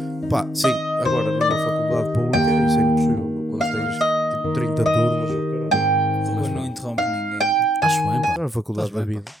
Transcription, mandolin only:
0.00 0.18 F5 medium
0.64 1.05 D#5 medium
1.05 1.40 C5 medium
1.41 1.48 D5 medium
1.51 2.36 D#5 medium
2.33 3.13 G5 medium
3.61 4.03 F5 medium
4.01 4.85 D#5 medium
4.86 5.73 D#5 medium
5.71 6.98 G5 medium
6.98 7.40 F5 medium
7.40 7.79 G5 medium
7.82 8.22 G#5 medium
8.23 8.36 G#5 medium

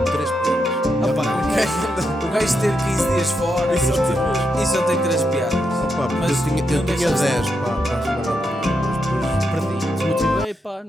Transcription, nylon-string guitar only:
0.07 muted nylon-string guitar stroke medium
0.45 0.83 F3 soft
0.45 0.84 A#3 soft
0.45 0.84 C4 soft
0.45 0.84 F4 medium
0.84 1.42 D3 medium
0.84 1.42 A3 medium
0.84 1.42 D4 medium
0.84 1.43 G4 medium
1.43 1.62 A3 medium
1.43 1.62 D4 medium
1.43 1.62 G4 medium
1.63 muted nylon-string guitar stroke medium
2.00 2.39 D3 soft
2.00 2.40 A3 soft
2.00 2.40 D4 soft
2.00 2.40 G4 medium
2.40 2.98 C3 medium
2.40 2.98 E3 medium
2.40 2.98 G3 medium
2.40 2.98 C4 medium
2.40 2.97 E4 medium
2.98 3.17 E3 medium
2.98 3.17 G3 medium
2.98 3.18 C4 medium
2.98 3.17 E4 medium
3.18 muted nylon-string guitar stroke medium
3.57 3.95 E3 soft
3.57 3.95 G3 soft
3.57 3.96 C4 medium
3.57 3.96 E4 medium
3.96 4.54 C3 medium
3.96 4.54 E3 medium
3.96 4.54 G3 medium
3.96 4.54 C4 medium
3.96 4.53 E4 medium
4.54 4.73 E3 soft
4.54 4.73 G3 medium
4.54 4.73 C4 medium
4.54 4.73 E4 medium
4.74 muted nylon-string guitar stroke medium
4.93 5.11 E3 medium
4.93 5.12 G3 medium
4.93 5.12 C4 medium
4.93 5.12 E4 medium
5.12 5.51 E3 soft
5.12 5.51 G3 soft
5.12 5.52 C4 soft
5.12 5.52 E4 soft
5.51 6.10 C3 medium
5.51 6.10 F3 medium
5.51 6.10 A3 medium
5.51 6.09 C4 medium
5.51 6.09 F4 medium
6.10 6.29 F3 soft
6.10 6.29 A3 medium
6.10 6.29 C4 medium
6.10 6.29 F4 medium
6.30 muted nylon-string guitar stroke medium
6.49 6.67 F3 medium
6.49 6.68 A3 medium
6.49 6.69 C4 medium
6.49 6.68 F4 medium
6.69 7.07 F3 soft
6.69 7.07 A3 medium
6.69 7.08 C4 soft
6.69 7.08 F4 soft
7.07 7.65 B2 medium
7.07 7.66 D3 medium
7.07 7.66 G3 medium
7.07 7.65 B3 medium
7.07 7.65 G4 medium
7.66 7.84 D3 medium
7.66 7.84 G3 medium
7.66 7.84 B3 medium
7.66 7.85 G4 medium
7.85 muted nylon-string guitar stroke medium
8.05 8.23 D3 medium
8.05 8.24 G3 medium
8.05 8.24 B3 medium
8.05 8.24 G4 medium
8.24 8.63 D3 soft
8.24 8.63 G3 soft
8.24 8.63 B3 soft
8.24 8.64 G4 soft
8.64 9.22 C3 medium
8.64 9.23 E3 medium
8.64 9.22 G3 medium
8.64 9.22 C4 medium
8.64 9.22 E4 medium
9.22 9.41 E3 medium
9.22 9.41 G3 medium
9.22 9.41 C4 medium
9.22 9.41 E4 medium
9.42 muted nylon-string guitar stroke medium
9.61 9.80 E3 medium
9.61 9.80 G3 medium
9.61 9.80 C4 medium
9.61 9.80 E4 medium
9.81 10.18 E3 soft
9.81 10.19 G3 soft
9.81 10.18 C4 soft
9.81 10.19 E4 medium
10.19 10.45 E3 medium
10.19 10.45 A3 medium
10.19 10.45 C4 medium
10.19 10.45 E4 medium

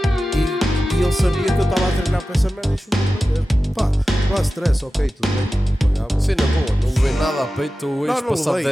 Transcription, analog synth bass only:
0.04 0.15 G1 loud
0.33 0.44 G1 loud
0.61 0.84 G1 medium
0.91 1.13 G1 medium
1.19 1.42 G1 medium
1.48 1.70 G1 loud
1.77 1.99 G1 loud
2.06 2.17 G1 medium
2.35 2.46 G1 loud
2.64 2.75 G1 medium
2.92 3.15 G1 medium
3.21 3.44 G1 medium
3.50 3.73 G1 medium
3.79 4.01 G1 loud
4.08 4.30 G1 loud
4.37 4.48 G1 medium
4.66 4.77 G1 loud
4.95 5.06 G1 loud
5.23 5.46 G1 medium
5.52 5.74 G1 medium
5.81 6.03 G1 medium
6.10 6.32 G1 loud
6.39 6.61 D2 loud
6.67 6.90 G1 medium
6.96 7.23 G1 medium

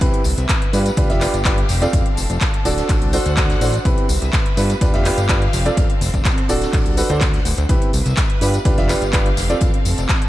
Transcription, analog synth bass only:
0.01 0.10 C2 medium
0.25 0.34 C2 medium
0.38 0.46 C2 loud
0.73 0.91 G2 medium
0.97 1.06 D2 medium
1.10 1.27 F1 medium
1.34 1.64 G1 loud
1.69 1.87 F1 medium
1.93 2.02 F1 medium
2.17 2.26 F1 medium
2.30 2.38 F1 medium
2.65 2.83 D1 medium
2.89 2.98 A1 medium
3.02 3.19 C2 medium
3.26 3.56 D2 loud
3.61 3.79 A1 medium
3.85 3.94 C2 medium
4.09 4.18 C2 medium
4.22 4.30 C2 loud
4.57 4.75 G2 medium
4.81 4.90 D2 medium
4.94 5.11 F1 medium
5.18 5.48 G1 medium
5.53 5.71 F1 medium
5.77 5.86 F1 medium
6.01 6.10 F1 medium
6.14 6.22 F1 loud
6.49 6.67 D1 medium
6.73 6.82 A1 medium
6.86 7.03 C2 medium
7.10 7.40 D2 loud
7.45 7.54 D1 medium
7.58 7.66 D2 loud
7.69 7.78 C2 loud
7.93 8.02 C2 medium
8.06 8.14 C2 medium
8.41 8.59 G2 medium
8.65 8.74 D2 medium
8.78 8.95 F1 medium
9.02 9.32 G1 loud
9.37 9.55 F1 medium
9.61 9.70 F1 medium
9.85 9.94 F1 medium
9.98 10.06 F1 loud

